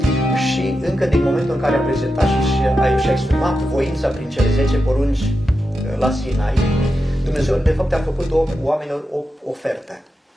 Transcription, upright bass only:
\new Staff \with { instrumentName = "Upright bass" } { \clef bass \time 4/4 \key c \minor \tempo 4 = 110 c,4. c,8 c,4. bes,,8 | c,4. c,8 c,4. g,,8 | aes,,4. aes,,8 aes,,4. g,,8 | f,,4. f,,8 f,,4. bes,,8 | }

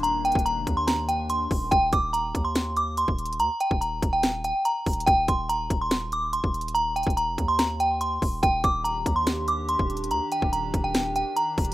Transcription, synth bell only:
\new Staff \with { instrumentName = "Synth bell" } { \time 4/4 \key ees \major \tempo 4 = 143 bes''8 g''8 bes''8. c'''16 bes''8 g''8 c'''4 | g''8 d'''8 bes''8. c'''8. d'''8 c'''4 | bes''8 g''8 bes''8. g''8. g''8 bes''4 | g''8 c'''8 bes''8. c'''8. d'''8 c'''4 |
bes''8 g''8 bes''8. c'''16 bes''8 g''8 c'''4 | g''8 d'''8 bes''8. c'''8. d'''8 c'''4 | bes''8 g''8 bes''8. g''8. g''8 bes''4 | }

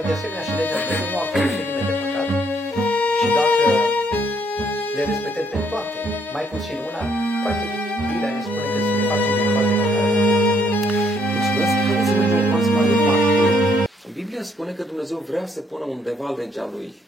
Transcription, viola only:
\new Staff \with { instrumentName = "Viola" } { \time 6/8 \key gis \minor \tempo 4. = 44 cis'8 cis'8 cis'8 cis'8 cis'8 cis'8 | b8 b8 b8 gis8 gis8 gis8 | gis8 gis8 gis8 ais8 gis8 ais8 | gis2. |
bis4. ais8 d'8 bis8 | }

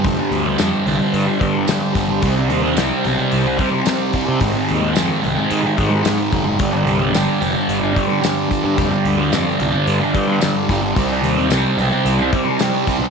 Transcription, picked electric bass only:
\new Staff \with { instrumentName = "Picked electric bass" } { \clef bass \time 4/4 \tempo 4 = 110 f,,16 r16 d,8 f,16 r16 c,16 r16 g,16 r16 g,8 g,16 r16 g,,8 | c,8 ees,8 c,16 r16 b,,16 r16 c,8 r4 r16 c16 | aes,,16 r16 ees,8 f,16 r16 c,16 r16 aes,16 r16 aes,8 aes,16 r16 fis,,8 | g,,8 c,8 g,,16 r16 f,,16 r16 g,,8 r4 r16 g,16 |
f,,16 r16 d,8 f,16 r16 c,16 r16 g,16 r16 g,8 g,16 r16 g,,8 | c,8 ees,8 c,16 r16 b,,16 r16 c,8 r4 r16 b,,16 | }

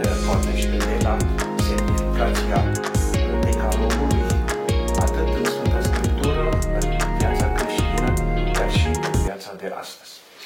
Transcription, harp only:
\new Staff \with { instrumentName = "Harp" } { \time 4/4 \key aes \mixolydian \tempo 4 = 155 ees''8 c''4. aes'8. ges'16 f'8 bes'8 | ees''8 c''4. aes'8. ges'16 aes'4 | des''8 bes'4. aes'8. ges'16 f'8 aes'8 | des''8 bes'4. aes'8. ges'16 aes'4 |
ees''8 c''4. bes'8. aes'16 ges'8 bes'8 | ees''8 c''4. bes'8. aes'16 bes'4 | }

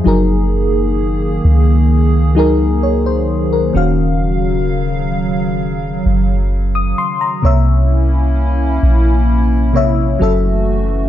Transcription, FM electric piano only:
\new Staff \with { instrumentName = "FM electric piano" } { \time 4/4 \key ges \lydian \tempo 4 = 65 << { r2. des''16 c''8 bes'16~ | bes'16 r2. ees'''16 c'''16 bes''16~ | bes''16 r2. r8. | } \\ { <ges ees' aes' bes'>4. r4 <ges ees' aes' bes'>4~ <ges ees' aes' bes'>16 r16 | <ees des' ges' f''>4. r2 r8 | <c bes des'' e''>4. r4 <c bes des'' e''>8 <ges des' a' fes''>4 | } >> }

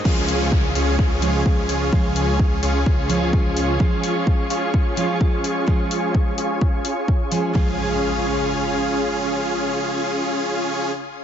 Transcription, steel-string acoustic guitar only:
\new Staff \with { instrumentName = "Steel-string acoustic guitar" } { \time 4/4 \key des \major \tempo 4 = 128 <f aes des' f'>2~ <f aes des' f'>8 <f aes des' f'>4. | <f aes des' f'>2~ <f aes des' f'>8 <f aes des' f'>4. | <f aes des' f'>2~ <f aes des' f'>8 <f aes des' f'>4. | <f aes des' f'>2~ <f aes des' f'>8 r4 <f aes des' aes'>8 |
<f aes des' f'>1~ | <f aes des' f'>1 | }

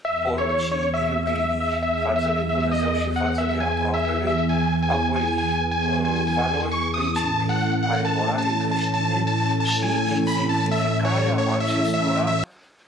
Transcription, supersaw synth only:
\new Staff \with { instrumentName = "Supersaw synth" } { \time 4/4 \key e \major \tempo 4 = 135 e''8 r16 cis''8 r16 cis''8 e''8 r16 e''8 r16 e''8 | e''8 r16 e''8 r16 e''8 dis''8. r16 fis''8 e''8 | gis''8 r16 e''8 r16 e''8 gis''8 r16 gis''8 r16 gis''8 | gis''8 r16 gis''8 r16 gis''8 gis''8. r16 cis'''8 dis'''8 |
a''8 r16 fis''8 r16 fis''8 a''8 r16 a''8 r16 a''8 | a''8 r16 a''8 r16 a''8 gis''8. r16 b''8 a''8 | e''8 r16 cis''8 r16 cis''8 e''8 r16 e''8 r16 e''8 | }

